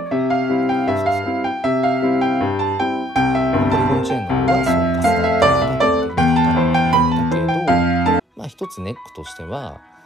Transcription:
0.00 0.11 D5 medium
0.11 0.44 C3 medium
0.11 0.30 E5 medium
0.30 0.68 F5 medium
0.49 0.70 G3 medium
0.49 0.70 C4 soft
0.49 0.71 E4 medium
0.69 0.88 G5 medium
0.87 1.20 G2 medium
0.87 1.06 E5 loud
1.06 1.44 F5 loud
1.25 1.46 G3 soft
1.25 1.47 C4 soft
1.25 1.47 E4 medium
1.44 1.63 G5 medium
1.64 1.96 C3 medium
1.64 1.82 E5 loud
1.83 2.21 F5 medium
2.02 2.23 G3 medium
2.02 2.23 C4 soft
2.02 2.23 E4 medium
2.21 2.59 G5 medium
2.41 2.72 G2 medium
2.59 2.77 A5 loud
2.80 3.00 G3 soft
2.80 3.00 C4 soft
2.80 3.00 E4 medium
2.80 3.14 G5 loud
3.16 3.46 C2 medium
3.16 3.46 C3 medium
3.16 3.34 G5 loud
3.35 3.72 E5 loud
3.53 3.83 G1 medium
3.53 3.83 G2 medium
3.71 4.09 A5 loud
3.90 4.11 A#3 medium
3.90 4.11 C4 medium
3.90 4.11 G4 medium
4.10 4.47 G5 medium
4.29 4.59 C2 medium
4.29 4.59 C3 medium
4.48 4.66 F5 loud
4.66 4.99 F2 medium
4.66 5.04 E5 loud
5.04 5.25 A3 medium
5.04 5.25 C4 medium
5.04 5.25 A4 medium
5.04 5.23 F5 loud
5.24 5.42 E5 loud
5.42 5.74 C2 medium
5.42 5.61 D5 loud
5.62 5.80 E5 medium
5.80 6.01 A3 medium
5.80 6.01 C4 medium
5.80 6.02 A4 medium
5.80 5.99 D5 loud
6.17 6.49 E2 loud
6.17 6.36 G5 loud
6.36 6.74 A5 loud
6.56 6.76 E3 medium
6.56 6.77 E4 medium
6.56 6.77 C5 medium
6.74 6.93 G5 loud
6.93 7.25 E2 loud
6.93 7.12 B5 loud
7.12 7.49 A5 medium
7.31 7.51 E3 medium
7.31 7.52 E4 medium
7.31 7.52 C5 medium
7.48 7.68 G5 loud
7.68 8.00 F2 loud
7.68 8.06 F5 loud
8.06 8.20 A3 medium
8.06 8.20 D4 medium
8.06 8.20 A4 medium
8.06 8.20 A5 loud

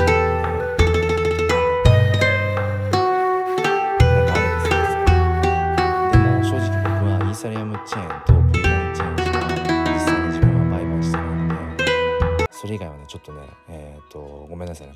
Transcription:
0.00 0.54 E2 medium
0.00 1.25 G4 medium
0.00 0.81 B4 medium
0.00 0.08 B4 medium
0.07 0.62 A4 medium
0.07 0.79 A4 medium
0.07 darbuka ka soft
0.44 darbuka tek medium
0.60 0.79 B4 medium
0.78 1.61 E2 medium
0.78 1.58 A4 medium
0.78 0.86 A4 medium
0.78 darbuka tek medium
0.87 0.94 A4 medium
0.94 1.02 A4 medium
1.02 1.09 A4 medium
1.09 1.17 A4 medium
1.17 1.24 A4 medium
1.25 1.30 A4 medium
1.31 1.38 A4 medium
1.39 2.56 A4 medium
1.49 2.27 B4 medium
1.49 darbuka tek medium
1.85 2.95 G2 medium
1.85 2.21 D#5 loud
1.85 2.13 D#5 loud
1.85 darbuka dum medium
2.14 3.09 D#5 medium
2.20 2.93 C5 loud
2.20 3.27 C5 medium
2.20 darbuka ka soft
2.57 darbuka tek medium
2.92 3.45 F#4 medium
2.92 3.70 F#4 medium
2.92 darbuka tek medium
3.45 3.64 F#4 medium
3.58 4.35 A4 medium
3.63 4.00 G4 medium
3.63 4.71 G4 medium
3.63 darbuka tek medium
3.99 4.82 E2 loud
3.99 4.72 B4 medium
3.99 4.28 B4 loud
3.99 darbuka dum medium
4.28 5.37 B4 medium
4.35 4.64 A4 medium
4.35 darbuka ka soft
4.65 5.82 A4 medium
4.71 5.07 G4 medium
4.71 5.13 G4 medium
4.71 darbuka tek medium
5.06 5.89 E2 medium
5.06 5.44 F#4 medium
5.06 5.49 F#4 medium
5.06 darbuka tek medium
5.42 5.71 G4 medium
5.42 5.84 G4 medium
5.71 5.78 G4 medium
5.78 7.08 F#4 medium
5.78 5.84 G4 medium
5.78 darbuka tek medium
5.83 6.14 F#4 medium
6.13 7.24 G2 medium
6.13 7.56 E4 medium
6.13 7.52 E4 medium
6.13 darbuka dum medium
6.50 darbuka ka soft
6.85 darbuka tek medium
7.21 darbuka tek medium
7.56 darbuka tek soft
7.74 darbuka ka medium
7.92 darbuka tek medium
8.10 darbuka ka medium
8.29 8.56 E2 medium
8.29 12.46 E2 medium
8.29 darbuka dum medium
8.54 9.71 A4 medium
8.64 9.74 E2 medium
8.64 9.24 G4 medium
9.00 darbuka tek medium
9.18 9.25 F#4 medium
9.26 9.33 F#4 medium
9.33 9.41 F#4 medium
9.33 darbuka tek medium
9.41 9.49 F#4 medium
9.49 9.56 F#4 medium
9.56 9.64 F#4 medium
9.65 10.95 F#4 soft
9.69 9.92 E4 medium
9.86 10.13 D#4 medium
10.07 11.59 E4 medium
10.07 darbuka tek medium
10.42 11.53 E3 medium
10.42 darbuka dum medium
11.14 darbuka tek medium
11.50 darbuka tek medium
11.79 11.93 C5 medium
11.87 12.46 B4 medium
12.20 12.46 E2 medium
12.20 darbuka tek medium
12.39 12.46 A4 medium

